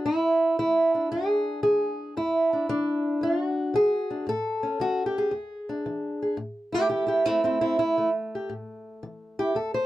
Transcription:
0.06 E2 E4
0.59 E3 E4
0.95 D4
1.12 E2 G#4
1.63 E3 G#4
2.17 E2 E4
2.53 D4
2.69 E3 D4
3.21 E2 F4
3.43 F#4
3.74 E3 G#4
4.10 D4
4.27 A2 A4
4.63 C#4
4.80 E3 F#4
5.06 G4
5.18 G#4
5.31 E2
5.69 D4
5.86 E3
6.22 G#4
6.37 A2
6.72 A3 E4 G4
6.89 E3 E4 G4
7.07 E4 G4
7.25 A3 C4 E4
7.43 E2 C4 E4
7.61 C4 E4
7.79 E4
7.98 E3 A3
8.35 G4
8.49 A2
9.03 E3
9.39 E4 G4
9.55 E2 A4
9.74 C5

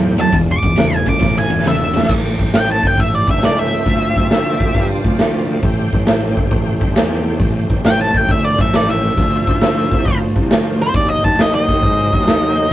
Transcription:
Already playing: E2 A2 F#3 A3 G4 C5
0.18 A2 F#3 A5, open hi-hat
0.32 E1 E2 B2 G#3 F4 D5, kick, open hi-hat
0.52 D6
0.63 E1 E2 B2, kick, open hi-hat
0.76 E1 E2 C#3, snare, open hi-hat
0.95 G#5
1.07 E1 E2 C#3 D6, kick, open hi-hat
1.19 A1 E2 B2, kick, snare
1.37 G#5, snare
1.50 E1 E2 B2
1.59 snare
1.64 E1 E2 C#3 E5, snare
1.94 E2 C#3, snare
2.03 snare
2.09 A1 A#3 G#4 C#5, kick, crash
2.23 A3 G4 C5
2.39 A1, kick
2.53 A1 G5, snare, open hi-hat
2.71 A5
2.83 G1, kick
2.87 G5
2.97 A1 E5, kick, open hi-hat
3.15 D5
3.28 G1 E5, kick
3.36 snare
3.41 C#2, snare, open hi-hat
3.45 D5
3.59 E5
3.86 D2 C4 F4 D5, kick, open hi-hat
4.16 D2, kick
4.30 D2, snare, open hi-hat
4.60 D2, kick
4.74 G2, kick, open hi-hat
5.04 D2, kick
5.18 D2, snare, open hi-hat
5.62 A1 A3 G4 C5, kick, open hi-hat
5.93 A1, kick
6.06 A1, snare, open hi-hat
6.37 G1, kick
6.51 A1, kick, open hi-hat
6.81 G1, kick
6.95 E2, snare, open hi-hat
7.40 A1, kick, open hi-hat
7.70 A1, kick
7.84 A1 G5, snare, open hi-hat
8.01 A5
8.14 A1 G5, kick
8.28 D2 E5, kick, open hi-hat
8.44 D5
8.59 A1 E5, kick, snare
8.73 A1 D5, snare, open hi-hat
8.90 E5
9.17 D2 F3 D4 C5, kick, open hi-hat
9.47 D2, kick
9.61 D2, snare, open hi-hat
9.92 C2, kick
10.05 D2, kick, open hi-hat
10.36 C2, kick
10.50 D2, snare, open hi-hat
10.82 C5
10.94 D#2 F#3 D#4 C5 D5, kick, open hi-hat
11.09 D#5
11.24 D#2 A5, kick
11.38 D#2 D#5, snare, open hi-hat
11.55 D#5
11.68 D#2, kick
11.83 G#2, kick, open hi-hat
12.13 D#2, kick
12.21 snare
12.27 D#2, snare, open hi-hat

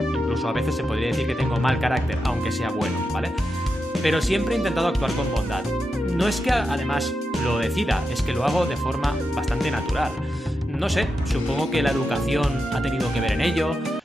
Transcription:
Already playing: C4
0.00 D#2 D4 D#4 G4 D5
0.14 A#4
0.55 D#2 C5
0.83 D2
1.11 D#2 C5, snare
1.28 D5
1.40 D2 A#4, high tom
1.56 high tom
1.68 D#2, mid tom
1.96 D#2, floor tom
2.13 floor tom
2.24 F2 A#3 C4 D#4 F4 C5, kick, closed hi-hat
2.41 closed hi-hat
2.54 closed hi-hat
2.69 closed hi-hat
2.81 F2 A#4, snare
2.97 closed hi-hat
3.10 D#2, closed hi-hat
3.25 closed hi-hat
3.38 F2 C5, kick, closed hi-hat
3.54 closed hi-hat
3.66 D#2, kick, closed hi-hat
3.82 closed hi-hat
3.95 F2, snare
4.11 closed hi-hat
4.22 A#1 A#3 C4 D4 F4, kick, closed hi-hat
4.39 closed hi-hat
4.51 D5, closed hi-hat
4.67 A#4, closed hi-hat
4.80 closed hi-hat
4.95 kick, closed hi-hat
5.08 A#1 C5, snare
5.24 closed hi-hat
5.36 A#1, kick, closed hi-hat
5.49 A#4, closed hi-hat
5.64 A#1 A#3 C4 D4 G4 C5, closed hi-hat
5.80 D5, closed hi-hat
5.93 C2 A#4, closed hi-hat
6.08 closed hi-hat
6.21 A#1, snare
6.36 closed hi-hat
6.48 D#2 A#3 C4 D#4 G4, kick, closed hi-hat
6.64 closed hi-hat
6.77 C5, closed hi-hat
6.93 closed hi-hat
7.06 closed hi-hat
7.21 closed hi-hat
7.34 D#2 A#4, snare
7.50 closed hi-hat
7.63 D#2, closed hi-hat
7.78 closed hi-hat
7.91 D#2 C5, kick, closed hi-hat
8.06 closed hi-hat
8.19 F2, kick, closed hi-hat
8.35 closed hi-hat
8.47 D#2, snare
8.63 closed hi-hat
8.76 D2, closed hi-hat
8.92 closed hi-hat
9.03 D#2 C4 D4 D#4 G4 D5, kick, closed hi-hat
9.20 A#4, closed hi-hat
9.33 closed hi-hat
9.48 kick, closed hi-hat
9.61 D#2, snare
9.77 closed hi-hat
9.89 D2 C5, kick, closed hi-hat
10.05 closed hi-hat
10.17 D#2, high tom
10.33 high tom
10.46 D2, mid tom
10.61 mid tom
10.74 D#2
10.90 mid tom
11.02 A1, floor tom
11.18 floor tom
11.29 A#1 C#3 F3 A#3 C#4 F4 A#4, kick, crash
11.46 muted clean electric guitar stroke, closed hi-hat
11.59 C4, closed hi-hat, tambourine
11.74 A#1 A#3, closed hi-hat
11.87 C#5, snare, tambourine
12.03 closed hi-hat
12.15 A#1 A3, closed hi-hat, tambourine
12.31 closed hi-hat
12.43 A#1 F5, kick, closed hi-hat, tambourine
12.59 closed hi-hat
12.72 A#1 A3, closed hi-hat
12.88 closed hi-hat
13.00 A#1 G5, snare, tambourine
13.16 A#3, closed hi-hat
13.28 D#2 D#3 G3 A#3 D#4 G4 A#4, muted clean electric guitar stroke, kick, closed hi-hat, tambourine
13.44 G3, closed hi-hat
13.57 D#5, closed hi-hat, tambourine
13.72 muted clean electric guitar stroke, closed hi-hat
13.85 C4 D#5, closed hi-hat, tambourine

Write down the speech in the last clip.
Incluso a veces se podría decir que tengo mal carácter, aunque sea bueno, ¿vale? Pero siempre he intentado actuar con bondad. No es que además lo decida, es que lo hago de forma bastante natural. No sé, supongo que la educación ha tenido que ver en ello,